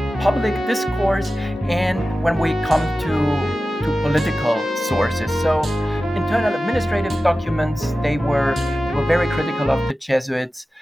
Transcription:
0.00 0.14 F3 medium
0.00 0.15 G#3 medium
0.00 1.55 G#3 medium
0.00 1.56 A#3 medium
0.00 0.14 C#4 medium
0.00 1.57 C#4 medium
0.00 0.15 F4 medium
0.00 0.17 G#4 medium
0.00 1.58 F5 medium
0.15 0.58 C2 medium
0.15 0.51 G#3 soft
0.15 0.52 C#4 soft
0.15 1.61 F#4 medium
0.51 0.88 A#2 medium
0.51 0.88 G#3 medium
0.51 0.88 C#4 medium
0.87 1.24 A#1 medium
0.87 1.24 G#3 soft
0.87 1.25 C#4 soft
1.24 1.53 G#1 medium
1.24 1.61 G#3 medium
1.24 1.61 C#4 medium
1.24 tambourine medium
1.61 1.90 G1 medium
1.61 1.98 G#3 soft
1.61 1.98 C#4 medium
1.61 1.97 F4 medium
1.95 2.27 G#1 loud
1.95 2.34 G#2 medium
1.95 2.34 D#3 medium
1.95 2.34 F#3 medium
1.95 4.12 A#3 medium
1.95 4.13 C4 medium
1.95 2.34 C4 medium
1.95 4.13 D#4 medium
1.99 2.33 D#4 loud
1.99 4.14 F#4 medium
1.99 2.32 A#4 medium
2.34 2.63 G#1 medium
2.34 2.69 F#3 soft
2.34 2.70 C4 soft
2.34 2.70 D#4 soft
2.34 2.97 F#4 medium
2.34 2.70 A#4 medium
2.70 3.00 A#1 medium
2.70 3.07 F#3 medium
2.70 3.07 C4 medium
2.70 3.07 D#4 medium
2.70 3.06 A#4 medium
2.70 tambourine medium
3.01 3.10 A#4 medium
3.07 3.51 F#1 medium
3.07 3.43 F#3 soft
3.07 3.44 C4 soft
3.07 3.44 D#4 medium
3.07 3.84 G#4 loud
3.07 3.43 A#4 medium
3.43 3.80 G#2 medium
3.43 3.80 D#3 medium
3.43 3.80 F#3 medium
3.43 3.80 C4 medium
3.43 3.79 D#4 medium
3.43 3.78 A#4 medium
3.79 4.39 G#1 loud
3.79 4.15 F#3 soft
3.79 4.17 C4 soft
3.79 4.16 D#4 soft
3.79 4.16 A#4 medium
3.79 4.20 A#4 medium
4.16 4.53 F#3 medium
4.16 4.87 G#3 soft
4.16 4.89 A#3 soft
4.16 4.90 D#4 soft
4.16 4.52 D#4 medium
4.16 4.91 F#4 soft
4.16 4.52 A#4 medium
4.16 4.57 C#5 loud
4.16 tambourine medium
4.53 4.90 F#3 soft
4.53 4.90 C4 soft
4.53 4.89 D#4 soft
4.53 4.90 A#4 soft
4.53 5.27 C5 loud
4.88 5.20 F1 medium
4.88 5.26 F3 medium
4.88 7.78 G#3 medium
4.88 5.27 G#3 medium
4.88 7.79 C4 medium
4.88 5.27 D#4 medium
4.88 7.79 D#4 medium
4.88 5.26 F4 medium
4.88 5.25 C5 medium
4.93 7.80 F4 medium
5.26 5.56 F1 medium
5.26 5.62 D#4 soft
5.26 5.63 F4 soft
5.26 5.58 A#4 medium
5.26 5.63 C5 medium
5.58 5.67 A#4 medium
5.63 6.00 G#1 medium
5.63 6.00 G#3 medium
5.63 6.00 D#4 medium
5.63 5.99 F4 medium
5.63 6.01 G#4 medium
5.63 5.98 C5 medium
5.63 tambourine medium
5.99 6.44 F#1 medium
5.99 6.35 D#4 soft
5.99 6.36 F4 soft
5.99 7.43 F4 medium
5.99 6.36 C5 medium
6.35 6.72 F3 medium
6.35 6.73 G#3 medium
6.35 6.73 D#4 medium
6.35 6.72 F4 medium
6.35 6.71 C5 medium
6.72 7.02 F1 medium
6.72 7.08 D#4 soft
6.72 7.09 F4 soft
6.72 7.09 C5 medium
7.09 7.39 F1 medium
7.09 7.46 G#3 medium
7.09 7.46 D#4 medium
7.09 7.45 F4 medium
7.09 7.44 C5 medium
7.09 tambourine medium
7.45 7.76 A1 medium
7.45 7.82 D#4 soft
7.45 7.82 F4 soft
7.45 7.82 C5 medium
7.80 8.12 A#1 medium
7.80 8.19 A#2 medium
7.80 8.19 F3 medium
7.80 9.90 G#3 medium
7.80 8.19 G#3 medium
7.80 9.90 A#3 medium
7.80 8.19 C#4 medium
7.80 9.90 C#4 medium
7.80 8.18 F4 medium
7.80 8.18 C5 medium
7.85 9.90 F4 medium
8.19 8.49 A#1 medium
8.19 8.54 G#3 soft
8.19 8.55 C#4 soft
8.19 8.55 F4 soft
8.19 8.95 F4 medium
8.19 8.56 C5 medium
8.55 8.85 C2 medium
8.55 8.92 G#3 medium
8.55 8.92 C#4 medium
8.55 8.91 F4 medium
8.55 8.90 C5 medium
8.55 tambourine medium
8.91 9.37 G#1 medium
8.91 9.28 G#3 soft
8.91 9.28 C#4 soft
8.91 9.28 F4 soft
8.91 9.68 G#4 loud
8.91 9.28 C5 medium
9.29 9.65 A#2 medium
9.29 9.65 F3 medium
9.29 9.66 G#3 medium
9.29 9.65 C#4 medium
9.29 9.64 F4 medium
9.29 9.63 C5 medium
9.64 9.90 A#1 loud
9.64 9.90 G#3 soft
9.64 9.90 C#4 soft
9.64 9.90 F4 soft
9.64 9.90 A#4 medium
9.64 9.90 C5 soft

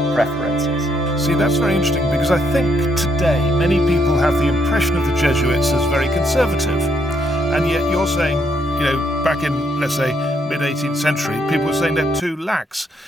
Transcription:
0.00 10.16 D2 medium
0.00 12.20 D3 medium
0.00 12.20 D4 medium
0.00 10.22 F4 medium
0.00 0.77 G4 medium
0.00 4.19 C5 medium
0.00 12.20 E5 medium
0.00 12.20 D6 medium
0.73 3.33 F4 medium
3.89 4.98 F4 medium
3.89 12.20 D5 medium
4.97 6.04 A4 medium
6.05 7.11 G4 medium
7.09 9.66 F4 medium
10.23 12.20 D2 medium
11.09 12.20 G4 medium
11.25 12.20 G4 medium
11.81 12.20 B4 medium

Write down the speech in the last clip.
preferences. See, that's very interesting because I think today many people have the impression of the Jesuits as very conservative. And yet you're saying, you know, back in, let's say, mid 18th century, people were saying they're too lax.